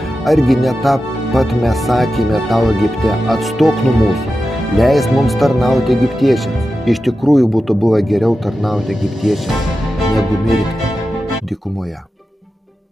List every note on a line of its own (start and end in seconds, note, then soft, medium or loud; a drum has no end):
0.00 0.27 A1 medium
0.00 0.27 A2 medium
0.00 4.23 F#3 soft
0.00 4.23 A3 medium
0.00 4.23 D4 medium
0.00 0.18 F#4 soft
0.00 4.23 A4 medium
0.00 0.18 A4 soft
0.00 0.18 A5 soft
0.00 taiko medium
0.16 0.35 D4 medium
0.16 0.34 F#4 soft
0.16 0.33 F#5 soft
0.16 taiko mid soft
0.33 0.92 A1 medium
0.33 0.92 A2 medium
0.33 0.50 F#4 soft
0.33 0.49 A4 medium
0.33 0.49 A5 medium
0.33 taiko medium
0.48 0.67 D4 soft
0.48 0.66 F#4 soft
0.48 0.67 F#5 soft
0.65 0.84 F#4 medium
0.65 0.82 A4 soft
0.65 0.83 A5 medium
0.83 1.00 D4 soft
0.83 1.00 F#4 soft
0.83 1.00 F#5 soft
1.00 1.58 A1 medium
1.00 1.58 A2 medium
1.00 1.15 F#4 medium
1.00 1.15 A4 soft
1.00 1.15 A5 soft
1.16 1.32 D4 soft
1.16 1.33 F#4 soft
1.16 1.32 F#5 medium
1.32 1.49 F#4 medium
1.32 1.49 A4 soft
1.32 1.49 A5 medium
1.32 taiko medium
1.49 1.66 D4 soft
1.49 1.66 F#4 medium
1.49 1.65 F#5 medium
1.65 2.23 A1 medium
1.65 2.23 A2 medium
1.65 1.81 F#4 medium
1.65 1.81 A4 medium
1.65 1.80 A5 medium
1.65 taiko medium
1.82 1.98 D4 medium
1.82 1.99 F#4 medium
1.82 1.98 F#5 soft
1.82 taiko mid soft
1.98 2.15 F#4 medium
1.98 2.15 A4 medium
1.98 2.15 A5 medium
1.98 taiko mid medium
2.15 2.31 D4 medium
2.15 2.31 F#4 medium
2.15 2.31 F#5 medium
2.15 taiko medium
2.30 2.88 A1 medium
2.30 2.88 A2 medium
2.30 2.46 F#4 medium
2.30 2.47 A4 medium
2.30 2.47 A5 medium
2.30 taiko mid medium
2.47 2.63 D4 medium
2.47 2.64 F#4 medium
2.47 2.63 F#5 medium
2.63 2.79 F#4 medium
2.63 2.80 A4 medium
2.63 2.80 A5 medium
2.63 taiko medium
2.80 2.96 D4 medium
2.80 2.97 F#4 medium
2.80 2.96 F#5 medium
2.80 taiko mid soft
2.96 3.54 A1 medium
2.96 3.54 A2 medium
2.96 3.11 F#4 medium
2.96 3.11 A4 medium
2.96 3.12 A5 medium
2.96 taiko medium
3.12 3.28 D4 medium
3.12 3.29 F#4 medium
3.12 3.29 F#5 medium
3.28 3.45 F#4 medium
3.28 3.46 A4 medium
3.28 3.45 A5 medium
3.45 3.62 D4 medium
3.45 3.62 F#4 medium
3.45 3.62 F#5 medium
3.61 4.19 A1 medium
3.61 4.19 A2 medium
3.61 3.77 F#4 medium
3.61 3.77 A4 medium
3.61 3.76 A5 medium
3.78 3.94 D4 medium
3.78 3.95 F#4 medium
3.78 3.95 F#5 medium
3.94 4.10 F#4 medium
3.94 4.11 A4 medium
3.94 4.11 A5 medium
3.94 taiko medium
4.11 4.27 D4 medium
4.11 4.27 F#4 medium
4.11 4.27 F#5 medium
4.26 4.84 A1 medium
4.26 4.84 A2 medium
4.26 4.33 A2 soft
4.26 6.84 E3 medium
4.26 6.88 G3 medium
4.26 4.42 G3 medium
4.26 6.84 B3 medium
4.26 4.42 G4 medium
4.26 6.84 B4 medium
4.26 4.42 G5 medium
4.26 taiko medium
4.43 4.59 B3 medium
4.43 4.59 E4 medium
4.43 4.60 E5 medium
4.43 taiko mid soft
4.57 4.63 A2 soft
4.57 4.76 G3 medium
4.57 4.76 G4 medium
4.57 4.76 G5 medium
4.57 taiko mid medium
4.71 4.78 A2 soft
4.76 4.92 B3 medium
4.76 4.92 E4 medium
4.76 4.92 E5 medium
4.76 taiko medium
4.87 4.93 A2 soft
4.92 5.50 A1 medium
4.92 5.50 A2 medium
4.92 5.01 A2 soft
4.92 5.08 G3 medium
4.92 5.07 G4 medium
4.92 5.07 G5 medium
4.92 taiko mid medium
5.02 5.09 A2 soft
5.08 5.25 B3 medium
5.08 5.25 E4 medium
5.08 5.25 E5 medium
5.24 5.41 G3 medium
5.24 5.41 G4 medium
5.24 5.41 G5 medium
5.24 taiko medium
5.33 5.39 A2 soft
5.41 5.58 B3 medium
5.41 5.58 E4 medium
5.41 5.58 E5 medium
5.41 taiko mid medium
5.55 6.15 A1 medium
5.55 5.61 A2 soft
5.55 6.15 A2 medium
5.55 5.73 G3 medium
5.55 5.73 G4 medium
5.55 taiko medium
5.59 5.68 A2 soft
5.59 5.73 G5 medium
5.70 5.75 A2 soft
5.74 5.83 A2 soft
5.74 5.90 B3 medium
5.74 5.90 E4 medium
5.74 5.90 E5 medium
5.84 5.91 A2 soft
5.90 5.98 A2 soft
5.90 6.06 G3 medium
5.90 6.06 G4 soft
5.90 6.07 G5 medium
5.99 6.06 A2 soft
6.06 6.13 A2 soft
6.06 6.23 B3 medium
6.06 6.23 E4 medium
6.06 6.23 E5 medium
6.14 6.21 A2 medium
6.22 6.81 A1 medium
6.22 6.28 A2 medium
6.22 6.80 A2 medium
6.22 6.38 G3 soft
6.22 6.38 G4 medium
6.22 6.38 G5 medium
6.29 6.36 A2 soft
6.37 6.42 A2 medium
6.37 6.56 B3 soft
6.37 6.55 E4 soft
6.41 6.49 A2 soft
6.41 6.56 E5 medium
6.50 6.57 A2 medium
6.55 6.65 A2 medium
6.55 6.73 G3 soft
6.55 6.71 G4 soft
6.55 6.72 G5 medium
6.55 taiko medium
6.66 6.72 A2 medium
6.71 6.80 A2 medium
6.71 6.89 B3 soft
6.71 6.88 E4 soft
6.71 6.89 E5 soft
6.81 6.88 A2 medium
6.88 6.95 A2 medium
6.88 cymbal swell medium
6.96 7.02 A2 soft
7.04 7.09 A2 medium
7.10 7.17 A2 medium
7.18 7.24 A2 medium
7.26 7.32 A2 medium
7.34 7.40 A2 soft
7.41 7.48 A2 medium
7.49 7.56 A2 medium
7.57 7.63 A2 medium
7.64 7.70 A2 medium
7.71 7.78 A2 medium
7.79 7.85 A2 medium
7.86 7.94 A2 medium
7.95 8.01 A2 medium
8.02 8.09 A2 medium
8.10 8.16 A2 medium
8.18 8.24 A2 medium
8.25 8.31 A2 medium
8.32 8.39 A2 medium
8.40 8.47 A2 medium
8.48 8.54 A2 medium
8.56 8.62 A2 medium
8.63 8.69 A2 medium
8.71 8.77 A2 medium
8.78 8.84 A2 medium
8.86 8.92 A2 medium
8.93 9.00 A2 medium
9.01 9.07 A2 medium
9.08 9.15 A2 medium
9.16 9.22 A2 medium
9.23 9.30 A2 medium
9.31 9.37 A2 medium
9.38 9.45 A2 loud
9.49 9.56 A1 medium
9.49 9.56 A2 medium
9.49 10.44 A2 loud
9.49 11.41 E3 medium
9.49 11.41 A3 medium
9.49 11.41 C4 medium
9.49 9.65 C4 medium
9.49 11.41 A4 medium
9.49 9.65 A4 medium
9.49 9.65 E5 medium
9.49 concert bass drum medium
9.49 taiko loud
9.49 crash medium
9.49 impact medium
9.66 9.72 A2 medium
9.66 9.73 C4 medium
9.66 9.73 E4 medium
9.66 9.74 C5 medium
9.66 taiko mid soft
9.82 9.89 A1 medium
9.82 9.89 A2 medium
9.82 9.89 C4 soft
9.82 9.89 C4 medium
9.82 9.89 A4 medium
9.82 taiko mid medium
9.98 10.05 A2 medium
9.98 10.14 C4 loud
9.98 10.14 A4 loud
9.98 10.14 E5 medium
9.98 taiko loud
10.15 10.22 A1 medium
10.15 10.21 A2 medium
10.15 10.22 C4 medium
10.15 10.22 E4 medium
10.15 10.21 C5 medium
10.15 taiko mid medium
10.31 10.38 A2 medium
10.31 10.38 C4 medium
10.31 10.39 C4 medium
10.31 10.38 A4 medium
10.47 10.54 A1 loud
10.47 10.54 A2 medium
10.47 10.63 C4 medium
10.47 10.64 A4 medium
10.47 10.63 E5 medium
10.47 taiko medium
10.63 10.70 A2 medium
10.63 10.71 C4 medium
10.63 10.71 E4 medium
10.63 10.71 C5 medium
10.63 taiko mid medium
10.79 10.88 A1 medium
10.79 10.87 A2 medium
10.79 10.96 C4 medium
10.79 10.95 A4 medium
10.79 10.95 E5 medium
10.79 taiko medium
10.96 11.02 A2 medium
10.96 11.04 C4 medium
10.96 11.03 E4 medium
10.96 11.03 C5 soft
11.12 11.20 A1 medium
11.12 11.19 A2 medium
11.12 11.20 C4 medium
11.12 11.21 C4 medium
11.12 11.20 A4 medium
11.28 11.36 A2 medium
11.28 11.41 C4 medium
11.28 11.41 A4 medium
11.28 11.41 E5 medium